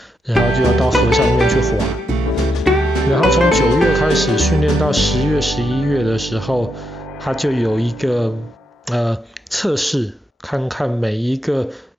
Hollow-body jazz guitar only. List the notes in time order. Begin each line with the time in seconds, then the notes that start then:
0.36 G4
0.95 B4
1.12 A4
1.41 G4
2.67 G4
3.23 B4
3.41 C5
3.52 A4
3.81 G4